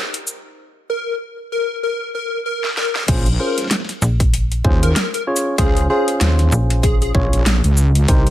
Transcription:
0.14 closed hi-hat
0.27 shaker
0.90 A#4
1.52 A#4
1.83 A#4
2.15 A#4
2.46 A#4
2.64 snare
2.77 A#4, snare
2.95 snare
3.08 A#1 C#4 F4 G#4 C5, kick, closed hi-hat, crash
3.26 closed hi-hat
3.40 C#4 F4 G#4 A#4 C5
3.58 snare, closed hi-hat
3.61 snare
3.64 snare
3.67 snare
3.71 snare, closed hi-hat
3.75 snare
3.80 snare
3.84 snare
3.89 snare, closed hi-hat
4.02 A#1, snare, shaker
4.20 kick, closed hi-hat
4.34 closed hi-hat
4.52 closed hi-hat
4.65 D#2 C#4 F4 G#4 C5, kick
4.83 A#4, closed hi-hat
4.96 A#4, snare, closed hi-hat
5.14 A#4, closed hi-hat
5.27 C#4 F4 G#4 C#5
5.36 closed hi-hat, shaker
5.58 C#2 C#4 F4 G#4 C5, kick, closed hi-hat
5.77 closed hi-hat
5.90 C#4 F4 G#4 C5
6.08 closed hi-hat
6.21 D#2, snare, closed hi-hat
6.39 snare, closed hi-hat
6.52 A#1, shaker
6.70 closed hi-hat
6.83 G#4, kick, closed hi-hat
7.02 G#4, closed hi-hat
7.15 A#1 C#4 F4 G#4 C#5, kick
7.33 A#1, closed hi-hat
7.46 snare, closed hi-hat
7.64 C#2, closed hi-hat
7.77 shaker
7.95 closed hi-hat
8.08 C2 D#4 G4 A#4 C5, kick, closed hi-hat
8.27 closed hi-hat

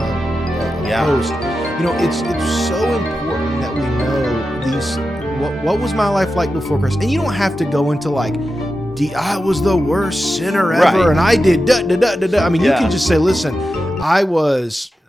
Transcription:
Already playing: E1 E2 E3 G3 G4 C5 C6
0.00 G3 C4 E4 G4 E5 G5
0.11 G3 E4 G4
0.24 C4 E4
0.37 G3 E4 G4
0.46 C4 E4 F#4 A4 D5 F#5
0.50 G3
0.57 E4 G4 C5 E5
0.62 G3 E4
0.72 C4 E4
0.77 D#3 F#4
0.81 G3 E4 G4 D5
0.85 D#4 F#5
0.90 G4 C5 D#5
0.95 D#2 G3 C4 G4 G5 C6
1.06 G3 D#4 A4 F5 A5
1.19 C4 G4
1.28 G3 D#4 G4 D#5 G5
1.33 D#4
1.40 D#2 G3 C4 F4 G4 A#4 D5 F5
1.54 G3 D#4
1.64 C4 D#4 C5 D#5
1.68 G4
1.77 G3 D#4
1.87 D#2 G3 C4 F4 G4 A4 D5 F5
1.99 G3 D#4 G4 D#5 G5
2.13 D#3 C4 G4
2.22 G3 D#4 F4 D5 F5
2.26 C#4
2.31 D#2 D#4 G4 C#5 D#5
2.35 D#2 G3 C#4 G4 C#6
2.45 G3 D#4
2.57 G3 C#4 G4 D#5 G5
2.70 G3 D#4
2.81 D#2 G3 C#4 G4 D#5 G5
2.94 G3 D#4
3.04 G3 C#4 D#4 G4 C5 D#5
3.18 G3 D#4
3.28 D#2 G3 C#4 G4 C#5
3.42 G3 D#4
3.54 G3 C#4 G4
3.59 D3
3.64 F#3 G3 D#4
3.68 D4
3.73 D2 D4 A4 D5 D6
3.77 D2 F#3 D4 F#4 A4
3.89 A3 F#4
4.00 D4 D#4 A4 C5 D#5
4.12 A3 F#4
4.23 D2 F#3 D4 A4 D5
4.36 A3 F#4
4.48 D4 A4
4.55 D#3 C4
4.59 G3 A3 F#4 A4 C5
4.72 D#2 G3 A#3 D#4 G4 A#4 D#6
4.85 G3 D#4 G4
4.96 G3 A#3 D#4 G4 A#4
5.03 D3
5.08 G3 D#4 G4
5.21 D2 A3 D4 A4 G6
5.34 A3 G4
5.44 D4 A4
5.57 A3 G4
5.68 D2 A3 D4 G4 A4
5.84 G4
5.97 A4
6.01 D3
6.06 A3 G4
6.10 F#4
6.15 C4 A4 F#6
6.19 D2 A3 F#4 A4
6.33 F#4
6.42 D4 F#4 A4
6.55 F#4 A4
6.65 G1 G2 D4 G4
6.85 D3
6.91 D#4 G4
7.01 A#3
7.15 G3 D4 F4 A#4 D5
7.33 G4
7.39 D#4 G4
7.49 A#4
7.62 G3 A#3 D4 G4 A#4 D5
7.80 A#3
7.88 D4 F4
7.96 D3
8.10 A#1 A#2 D4
8.14 G4
8.22 C4
8.26 G3 D#4
8.43 A#3
8.48 D4 F4
8.58 G3 D4 G4 A#4 D5
8.75 G4
8.90 A#4
9.06 G3 G4 A#4 D5
9.24 A#3
9.30 D4 F4
9.40 G3 D#4
9.44 G4
9.53 D2 D3 D4 F4
9.71 A3
9.78 D4 F4
9.86 D4
10.02 A3 D4 A4 D5
10.18 D4
10.23 D4 F4
10.34 D5
10.48 A3 D4 A4 D5
10.66 D4
10.71 C4 D#4
10.82 A3
10.94 F1 F2 F3 D4 F4
11.07 A#3 D4
11.28 C4 D4 D#4
11.41 A3 D4 F4 A4 D5
11.59 D4
11.75 D5
11.89 A3 A4 D5
12.07 D4
12.22 A3
12.35 D#2 D#3 G3 D#4 G4 C5 D#5
12.52 G3
12.59 D#2 G3 D#4 G4 C5 D#5
12.81 D#2 G3 D4 F4 C5 D#5
12.99 G4
13.06 D#2 G3 D#4 G4 C5 D#5
13.14 D#5
13.28 D#2 G3 C4 D#4 C5 D#5
13.45 D#4
13.51 D#2 G3 D#4 G4 C5 D#5
13.60 G3
13.74 F#1 F#2 F#3 F#4 A4 C5 D5
13.91 D3
13.97 F#1 F#2 F#3 F#4 A4 C5 D5

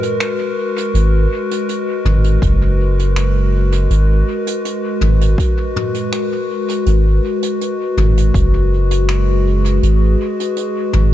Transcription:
Already playing: G#3 F#4 A#4 B4
0.03 closed hi-hat
0.20 finger snap, closed hi-hat
0.77 closed hi-hat
0.94 G#1, closed hi-hat
1.51 closed hi-hat
1.69 closed hi-hat
2.05 G#1, mid tom
2.24 closed hi-hat
2.42 F#1, kick, closed hi-hat
2.99 closed hi-hat
3.16 finger snap, closed hi-hat
3.72 closed hi-hat
3.90 G#1, closed hi-hat
4.47 closed hi-hat
4.65 closed hi-hat
5.01 G#1, mid tom
5.21 closed hi-hat
5.38 kick, closed hi-hat
5.76 mid tom
5.94 closed hi-hat
6.12 finger snap, closed hi-hat
6.69 closed hi-hat
6.86 G#1, closed hi-hat
7.43 closed hi-hat
7.61 closed hi-hat
7.97 G#1, mid tom
8.17 closed hi-hat
8.34 F#1, kick, closed hi-hat
8.91 closed hi-hat
9.09 G#4, finger snap, closed hi-hat
9.65 closed hi-hat
9.83 G#1, closed hi-hat
10.40 closed hi-hat
10.57 closed hi-hat
10.93 G#1, mid tom

